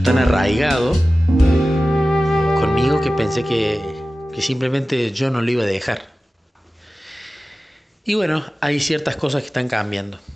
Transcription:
0, 0, Header, 1, 6, 480
1, 0, Start_track
1, 0, Key_signature, -3, "major"
1, 0, Tempo, 651466
1, 681, Tempo, 710900
1, 1161, Time_signature, 4, 2, 24, 8
1, 1161, Tempo, 739827
1, 5414, End_track
2, 0, Start_track
2, 0, Title_t, "Upright piano"
2, 0, Program_c, 0, 0
2, 50, Note_on_c, 0, 59, 66
2, 50, Note_on_c, 0, 66, 62
2, 51, Note_on_c, 0, 62, 57
2, 55, Note_on_c, 0, 68, 77
2, 652, Note_off_c, 0, 59, 0
2, 652, Note_off_c, 0, 62, 0
2, 652, Note_off_c, 0, 66, 0
2, 655, Note_off_c, 0, 68, 0
2, 922, Note_on_c, 0, 39, 56
2, 958, Note_on_c, 0, 51, 55
2, 1005, Note_on_c, 0, 60, 56
2, 1047, Note_on_c, 0, 65, 55
2, 1088, Note_on_c, 0, 67, 69
2, 1648, Note_on_c, 0, 70, 44
2, 1695, Note_on_c, 0, 74, 39
2, 1750, Note_on_c, 0, 77, 36
2, 1808, Note_on_c, 0, 82, 36
2, 1873, Note_on_c, 0, 86, 32
2, 1943, Note_on_c, 0, 89, 33
2, 2017, Note_on_c, 0, 94, 32
2, 3027, Note_off_c, 0, 39, 0
2, 3062, Note_off_c, 0, 51, 0
2, 3107, Note_off_c, 0, 60, 0
2, 3148, Note_off_c, 0, 65, 0
2, 3187, Note_off_c, 0, 67, 0
2, 3718, Note_off_c, 0, 70, 0
2, 3765, Note_off_c, 0, 74, 0
2, 3820, Note_off_c, 0, 77, 0
2, 3879, Note_off_c, 0, 82, 0
2, 3943, Note_off_c, 0, 86, 0
2, 4013, Note_off_c, 0, 89, 0
2, 4087, Note_off_c, 0, 94, 0
2, 5414, End_track
3, 0, Start_track
3, 0, Title_t, "Trumpet"
3, 0, Program_c, 1, 56
3, 1006, Note_on_c, 1, 67, 86
3, 3082, Note_off_c, 1, 67, 0
3, 5414, End_track
4, 0, Start_track
4, 0, Title_t, "Upright bass"
4, 0, Program_c, 2, 32
4, 0, Note_on_c, 2, 42, 83
4, 177, Note_off_c, 2, 42, 0
4, 186, Note_on_c, 2, 38, 77
4, 491, Note_off_c, 2, 38, 0
4, 673, Note_on_c, 2, 40, 80
4, 987, Note_off_c, 2, 40, 0
4, 997, Note_on_c, 2, 39, 79
4, 3073, Note_off_c, 2, 39, 0
4, 5414, End_track
5, 0, Start_track
5, 0, Title_t, "Muted upright bass strokes"
5, 512, Note_on_c, 9, 29, 36
5, 585, Note_off_c, 9, 29, 0
5, 5414, End_track
6, 0, Start_track
6, 0, Title_t, "Drums"
6, 44, Note_on_c, 9, 51, 59
6, 118, Note_off_c, 9, 51, 0
6, 518, Note_on_c, 9, 38, 35
6, 518, Note_on_c, 9, 51, 66
6, 592, Note_off_c, 9, 38, 0
6, 592, Note_off_c, 9, 51, 0
6, 683, Note_on_c, 9, 44, 57
6, 751, Note_off_c, 9, 44, 0
6, 998, Note_on_c, 9, 36, 53
6, 998, Note_on_c, 9, 49, 57
6, 1066, Note_off_c, 9, 36, 0
6, 1066, Note_off_c, 9, 49, 0
6, 5414, End_track
0, 0, End_of_file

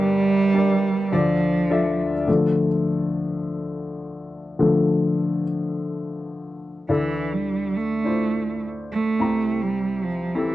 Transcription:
0, 0, Header, 1, 3, 480
1, 0, Start_track
1, 0, Key_signature, -1, "minor"
1, 0, Tempo, 576923
1, 1895, Time_signature, 4, 2, 24, 8
1, 8773, End_track
2, 0, Start_track
2, 0, Title_t, "Upright piano"
2, 0, Program_c, 0, 0
2, 0, Control_c, 0, 64, 127
2, 0, Note_on_c, 0, 31, 71
2, 0, Note_on_c, 0, 43, 68
2, 0, Note_on_c, 0, 62, 76
2, 0, Note_on_c, 0, 67, 76
2, 0, Note_on_c, 0, 70, 78
2, 0, Note_on_c, 0, 74, 87
2, 310, Note_off_c, 0, 62, 0
2, 312, Note_off_c, 0, 67, 0
2, 315, Note_off_c, 0, 70, 0
2, 316, Note_off_c, 0, 74, 0
2, 447, Note_on_c, 0, 62, 66
2, 451, Note_on_c, 0, 67, 61
2, 457, Note_on_c, 0, 70, 53
2, 461, Note_on_c, 0, 74, 69
2, 806, Note_off_c, 0, 62, 0
2, 808, Note_off_c, 0, 67, 0
2, 811, Note_off_c, 0, 70, 0
2, 813, Note_off_c, 0, 74, 0
2, 904, Note_off_c, 0, 31, 0
2, 904, Note_off_c, 0, 43, 0
2, 929, Note_on_c, 0, 62, 63
2, 934, Note_on_c, 0, 65, 56
2, 935, Note_on_c, 0, 50, 59
2, 936, Note_on_c, 0, 69, 59
2, 937, Note_on_c, 0, 38, 52
2, 939, Note_on_c, 0, 74, 79
2, 947, Control_c, 0, 64, 0
2, 1100, Control_c, 0, 64, 127
2, 1287, Note_off_c, 0, 62, 0
2, 1290, Note_off_c, 0, 65, 0
2, 1291, Note_off_c, 0, 69, 0
2, 1292, Note_off_c, 0, 74, 0
2, 1414, Note_on_c, 0, 62, 75
2, 1418, Note_on_c, 0, 65, 65
2, 1421, Note_on_c, 0, 69, 60
2, 1427, Note_on_c, 0, 76, 75
2, 1769, Note_off_c, 0, 62, 0
2, 1772, Note_off_c, 0, 65, 0
2, 1773, Note_off_c, 0, 69, 0
2, 1776, Note_off_c, 0, 76, 0
2, 1862, Note_off_c, 0, 50, 0
2, 1863, Note_off_c, 0, 38, 0
2, 1894, Note_on_c, 0, 50, 51
2, 1895, Note_on_c, 0, 53, 46
2, 1900, Note_on_c, 0, 57, 57
2, 1906, Control_c, 0, 64, 0
2, 2031, Control_c, 0, 64, 127
2, 2214, Note_off_c, 0, 50, 0
2, 2214, Note_off_c, 0, 53, 0
2, 2217, Note_off_c, 0, 57, 0
2, 3819, Note_on_c, 0, 50, 48
2, 3825, Note_on_c, 0, 53, 43
2, 3831, Note_on_c, 0, 57, 51
2, 4504, Note_off_c, 0, 50, 0
2, 4507, Note_off_c, 0, 53, 0
2, 4510, Note_off_c, 0, 57, 0
2, 5730, Note_on_c, 0, 62, 55
2, 5733, Note_on_c, 0, 38, 44
2, 5736, Note_on_c, 0, 64, 45
2, 5737, Note_on_c, 0, 50, 46
2, 5741, Note_on_c, 0, 69, 54
2, 5745, Control_c, 0, 64, 0
2, 5896, Control_c, 0, 64, 127
2, 6444, Note_off_c, 0, 62, 0
2, 6447, Note_off_c, 0, 64, 0
2, 6449, Note_off_c, 0, 69, 0
2, 6688, Note_on_c, 0, 62, 52
2, 6695, Note_on_c, 0, 64, 46
2, 6697, Note_on_c, 0, 65, 43
2, 6703, Note_on_c, 0, 72, 51
2, 7403, Note_off_c, 0, 62, 0
2, 7407, Note_off_c, 0, 64, 0
2, 7407, Note_off_c, 0, 65, 0
2, 7411, Note_off_c, 0, 72, 0
2, 7623, Note_off_c, 0, 38, 0
2, 7625, Note_off_c, 0, 50, 0
2, 7651, Note_on_c, 0, 60, 52
2, 7654, Note_on_c, 0, 64, 46
2, 7656, Note_on_c, 0, 36, 41
2, 7656, Note_on_c, 0, 48, 45
2, 7660, Note_on_c, 0, 67, 52
2, 7665, Note_on_c, 0, 82, 63
2, 7667, Control_c, 0, 64, 0
2, 7802, Control_c, 0, 64, 127
2, 8365, Note_off_c, 0, 60, 0
2, 8367, Note_off_c, 0, 64, 0
2, 8369, Note_off_c, 0, 67, 0
2, 8372, Note_off_c, 0, 82, 0
2, 8609, Note_on_c, 0, 60, 50
2, 8616, Note_on_c, 0, 64, 45
2, 8618, Note_on_c, 0, 67, 49
2, 8621, Note_on_c, 0, 69, 59
2, 8773, Note_off_c, 0, 36, 0
2, 8773, Note_off_c, 0, 48, 0
2, 8773, Note_off_c, 0, 60, 0
2, 8773, Note_off_c, 0, 64, 0
2, 8773, Note_off_c, 0, 67, 0
2, 8773, Note_off_c, 0, 69, 0
2, 8773, End_track
3, 0, Start_track
3, 0, Title_t, "Cello"
3, 0, Program_c, 1, 42
3, 0, Note_on_c, 1, 55, 109
3, 936, Note_on_c, 1, 53, 85
3, 948, Note_off_c, 1, 55, 0
3, 1655, Note_off_c, 1, 53, 0
3, 5738, Note_on_c, 1, 52, 65
3, 6099, Note_on_c, 1, 55, 65
3, 6111, Note_off_c, 1, 52, 0
3, 6462, Note_on_c, 1, 57, 72
3, 6474, Note_off_c, 1, 55, 0
3, 7180, Note_off_c, 1, 57, 0
3, 7423, Note_on_c, 1, 57, 74
3, 8003, Note_on_c, 1, 55, 65
3, 8015, Note_off_c, 1, 57, 0
3, 8356, Note_on_c, 1, 53, 60
3, 8369, Note_off_c, 1, 55, 0
3, 8607, Note_on_c, 1, 52, 56
3, 8619, Note_off_c, 1, 53, 0
3, 8773, Note_off_c, 1, 52, 0
3, 8773, End_track
0, 0, End_of_file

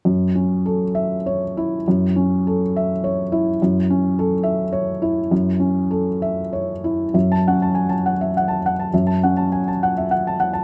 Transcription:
0, 0, Header, 1, 2, 480
1, 0, Start_track
1, 0, Key_signature, 3, "minor"
1, 0, Tempo, 601202
1, 42, Time_signature, 3, 2, 24, 8
1, 1482, Tempo, 577478
1, 4842, Tempo, 624350
1, 5802, Tempo, 591716
1, 8628, End_track
2, 0, Start_track
2, 0, Title_t, "Felt piano"
2, 0, Program_c, 0, 0
2, 41, Note_on_c, 0, 42, 40
2, 207, Control_c, 0, 64, 127
2, 282, Note_on_c, 0, 61, 33
2, 524, Note_on_c, 0, 69, 33
2, 667, Note_off_c, 0, 61, 0
2, 757, Note_on_c, 0, 76, 46
2, 910, Note_off_c, 0, 69, 0
2, 1009, Note_on_c, 0, 73, 36
2, 1145, Note_off_c, 0, 76, 0
2, 1256, Note_on_c, 0, 64, 39
2, 1389, Note_off_c, 0, 73, 0
2, 1449, Note_off_c, 0, 42, 0
2, 1495, Control_c, 0, 64, 0
2, 1500, Note_on_c, 0, 42, 44
2, 1635, Note_off_c, 0, 64, 0
2, 1638, Control_c, 0, 64, 127
2, 1736, Note_on_c, 0, 61, 36
2, 1992, Note_on_c, 0, 69, 35
2, 2116, Note_off_c, 0, 61, 0
2, 2237, Note_on_c, 0, 76, 38
2, 2362, Note_off_c, 0, 69, 0
2, 2465, Note_on_c, 0, 73, 38
2, 2603, Note_off_c, 0, 76, 0
2, 2700, Note_on_c, 0, 64, 44
2, 2836, Note_off_c, 0, 73, 0
2, 2896, Note_off_c, 0, 42, 0
2, 2937, Control_c, 0, 64, 0
2, 2949, Note_on_c, 0, 42, 41
2, 3070, Note_off_c, 0, 64, 0
2, 3081, Control_c, 0, 64, 127
2, 3184, Note_on_c, 0, 61, 37
2, 3421, Note_on_c, 0, 69, 41
2, 3549, Note_off_c, 0, 61, 0
2, 3625, Note_on_c, 0, 76, 41
2, 3789, Note_off_c, 0, 69, 0
2, 3867, Note_on_c, 0, 73, 41
2, 4012, Note_off_c, 0, 76, 0
2, 4111, Note_on_c, 0, 64, 39
2, 4254, Note_off_c, 0, 73, 0
2, 4334, Note_off_c, 0, 42, 0
2, 4356, Note_on_c, 0, 42, 46
2, 4368, Control_c, 0, 64, 0
2, 4493, Control_c, 0, 64, 127
2, 4498, Note_off_c, 0, 64, 0
2, 4591, Note_on_c, 0, 61, 36
2, 4848, Note_on_c, 0, 69, 40
2, 4980, Note_off_c, 0, 61, 0
2, 5090, Note_on_c, 0, 76, 39
2, 5222, Note_off_c, 0, 69, 0
2, 5325, Note_on_c, 0, 73, 37
2, 5469, Note_off_c, 0, 76, 0
2, 5567, Note_on_c, 0, 64, 34
2, 5713, Note_off_c, 0, 73, 0
2, 5774, Note_off_c, 0, 42, 0
2, 5797, Note_on_c, 0, 42, 40
2, 5800, Note_on_c, 0, 76, 33
2, 5805, Note_off_c, 0, 64, 0
2, 5816, Control_c, 0, 64, 0
2, 5939, Note_on_c, 0, 81, 54
2, 5947, Control_c, 0, 64, 127
2, 5996, Note_off_c, 0, 76, 0
2, 6069, Note_on_c, 0, 61, 40
2, 6069, Note_on_c, 0, 78, 37
2, 6126, Note_off_c, 0, 81, 0
2, 6187, Note_on_c, 0, 81, 36
2, 6250, Note_off_c, 0, 78, 0
2, 6289, Note_on_c, 0, 80, 33
2, 6367, Note_off_c, 0, 81, 0
2, 6407, Note_off_c, 0, 80, 0
2, 6407, Note_on_c, 0, 81, 40
2, 6440, Note_off_c, 0, 61, 0
2, 6542, Note_on_c, 0, 78, 39
2, 6597, Note_off_c, 0, 81, 0
2, 6664, Note_on_c, 0, 76, 35
2, 6724, Note_off_c, 0, 78, 0
2, 6774, Note_off_c, 0, 76, 0
2, 6794, Note_on_c, 0, 78, 42
2, 6883, Note_on_c, 0, 81, 41
2, 6970, Note_off_c, 0, 78, 0
2, 7028, Note_on_c, 0, 78, 43
2, 7074, Note_off_c, 0, 81, 0
2, 7139, Note_on_c, 0, 81, 35
2, 7205, Note_off_c, 0, 42, 0
2, 7206, Note_off_c, 0, 78, 0
2, 7254, Note_on_c, 0, 42, 40
2, 7256, Control_c, 0, 64, 0
2, 7257, Note_on_c, 0, 76, 37
2, 7321, Note_off_c, 0, 81, 0
2, 7360, Note_on_c, 0, 81, 39
2, 7374, Control_c, 0, 64, 127
2, 7441, Note_off_c, 0, 76, 0
2, 7495, Note_on_c, 0, 78, 43
2, 7498, Note_on_c, 0, 61, 37
2, 7553, Note_off_c, 0, 81, 0
2, 7603, Note_on_c, 0, 81, 39
2, 7681, Note_off_c, 0, 78, 0
2, 7729, Note_on_c, 0, 80, 33
2, 7795, Note_off_c, 0, 81, 0
2, 7845, Note_off_c, 0, 80, 0
2, 7855, Note_on_c, 0, 81, 42
2, 7874, Note_off_c, 0, 61, 0
2, 7978, Note_on_c, 0, 78, 44
2, 8040, Note_off_c, 0, 81, 0
2, 8096, Note_on_c, 0, 76, 34
2, 8162, Note_off_c, 0, 78, 0
2, 8206, Note_on_c, 0, 78, 43
2, 8209, Note_off_c, 0, 76, 0
2, 8337, Note_on_c, 0, 81, 41
2, 8396, Note_off_c, 0, 78, 0
2, 8439, Note_on_c, 0, 78, 48
2, 8521, Note_off_c, 0, 81, 0
2, 8550, Note_on_c, 0, 81, 39
2, 8628, Note_off_c, 0, 42, 0
2, 8628, Note_off_c, 0, 78, 0
2, 8628, Note_off_c, 0, 81, 0
2, 8628, End_track
0, 0, End_of_file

